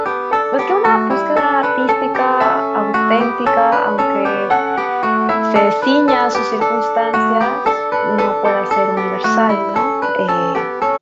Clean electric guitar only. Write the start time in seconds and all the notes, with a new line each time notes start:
0.06 B3 G4
0.33 D4 A4
0.59 B3 G4
0.85 A3 F#4
1.10 G3 E4
1.37 C#4 A4
1.63 D4 B4
1.89 C#4 A4
2.15 B3 G4
2.41 C#4 A4
2.94 A3 F#4
3.21 B3 G4
3.47 C#4 A4
3.72 D4 B4
3.99 C#4 A4
4.25 B3 G4
4.51 C#4 A4
4.78 B3 G4
5.03 A3 F#4
5.29 A3 E4
5.56 D4 A4
5.82 D4 B4
6.08 D4 A4
6.35 B3 G4
6.61 D4 A4
7.14 A3 F#4
7.41 B3 G4
7.66 D4 A4
7.92 D4 B4
8.19 D4 A4
8.45 B3 G4
8.71 D4 A4
8.97 B3 G4
9.24 A3 F#4
9.49 G3 E4
9.76 C#4 A4
10.02 D4 B4
10.29 C#4 A4
10.55 B3 G4
10.82 C#4 A4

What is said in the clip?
pues que una búsqueda artística auténtica, aunque se ciña a sus circunstancias, no pueda ser universal, ¿no? Eh,